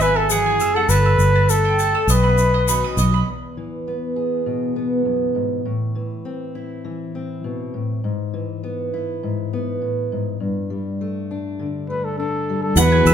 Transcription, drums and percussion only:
0.00 shaker medium
0.30 shaker medium
0.60 shaker medium
0.89 shaker medium
1.19 shaker medium
1.49 shaker medium
1.79 shaker medium
2.09 shaker loud
2.38 shaker medium
2.68 shaker loud
2.98 shaker medium
12.77 shaker loud
13.06 shaker medium

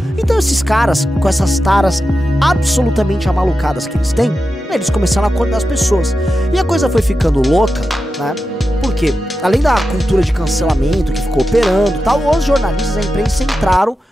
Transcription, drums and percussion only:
6.98 kick loud
6.98 closed hi-hat medium
7.21 kick medium
7.21 closed hi-hat medium
7.44 closed hi-hat medium
7.67 closed hi-hat medium
7.75 closed hi-hat soft
7.83 closed hi-hat soft
7.91 clap loud
7.91 closed hi-hat medium
8.14 closed hi-hat medium
8.37 closed hi-hat medium
8.61 closed hi-hat medium
8.84 closed hi-hat medium
9.07 closed hi-hat medium
9.30 closed hi-hat medium
9.54 kick loud
9.54 closed hi-hat medium
9.61 closed hi-hat soft
9.69 closed hi-hat soft
9.77 clap loud
9.77 closed hi-hat medium
10.00 closed hi-hat medium
10.23 kick medium
10.23 closed hi-hat medium
10.47 closed hi-hat medium
10.70 kick loud
10.70 closed hi-hat medium
10.93 kick medium
10.93 closed hi-hat medium
11.16 closed hi-hat medium
11.40 closed hi-hat medium
11.47 closed hi-hat soft
11.55 closed hi-hat soft
11.63 clap loud
11.63 closed hi-hat medium
11.86 closed hi-hat medium
12.09 closed hi-hat medium
12.33 closed hi-hat medium
12.56 closed hi-hat medium
12.79 closed hi-hat medium
13.02 closed hi-hat medium
13.26 kick loud
13.26 closed hi-hat medium
13.33 closed hi-hat soft
13.41 closed hi-hat medium
13.49 clap loud
13.49 closed hi-hat medium
13.72 closed hi-hat medium

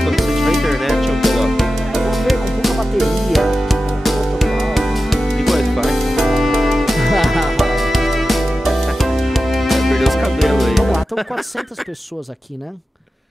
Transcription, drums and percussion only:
0.01 ride soft
0.18 kick loud
0.18 open hi-hat medium
0.18 ride medium
0.36 ride soft
0.54 hi-hat pedal medium
0.54 ride medium
0.72 ride soft
0.89 ride medium
1.07 ride soft
1.24 snare loud
1.24 clap medium
1.24 ride medium
1.42 ride soft
1.59 kick medium
1.59 ride medium
1.77 ride soft
1.95 ride medium
2.12 snare soft
2.30 kick loud
2.30 ride medium
2.47 ride soft
2.64 snare loud
2.64 clap medium
2.64 ride medium
2.82 ride soft
3.00 open hi-hat medium
3.00 ride medium
3.17 ride soft
3.35 kick loud
3.35 hi-hat pedal medium
3.35 ride medium
3.53 ride soft
3.71 kick medium
3.71 ride medium
3.89 ride soft
4.06 snare loud
4.06 clap medium
4.06 ride medium
4.23 ride soft
4.41 kick medium
4.41 ride medium
4.60 ride soft
4.77 kick medium
4.77 ride medium
4.95 snare soft
5.12 kick medium
5.12 ride medium
5.30 ride soft
5.47 snare loud
5.47 clap medium
5.47 ride medium
5.65 ride soft
5.83 open hi-hat medium
5.83 ride medium
6.01 ride soft
6.18 hi-hat pedal medium
6.18 ride medium
6.36 ride soft
6.54 ride medium
6.71 ride soft
6.88 snare loud
6.88 clap medium
6.88 ride medium
7.06 ride soft
7.24 kick medium
7.24 ride medium
7.42 ride medium
7.59 kick medium
7.59 ride medium
7.77 snare soft
7.95 kick medium
7.95 ride medium
8.13 ride soft
8.29 snare loud
8.29 clap medium
8.29 ride medium
8.48 ride soft
8.65 open hi-hat medium
8.65 ride medium
8.83 ride soft
9.01 kick loud
9.01 hi-hat pedal medium
9.01 ride medium
9.19 ride soft
9.36 kick loud
9.36 ride medium
9.54 ride soft
9.70 snare loud
9.70 clap medium
9.70 ride medium
10.06 kick medium
10.06 ride medium
10.25 ride soft
10.41 kick medium
10.41 ride medium
10.59 snare soft
10.59 ride soft
10.77 kick loud
10.77 ride medium
10.94 ride soft

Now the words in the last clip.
Quando você tiver internet, eu coloco. É, eu vou ver, com pouca bateria. Que cocô total. Liga o Wi-Fi. Ai, meu Deus. Gostei da zoeira. Vai perder os cabelos aí. Vamos lá, Renan. estão 400 pessoas aqui, né?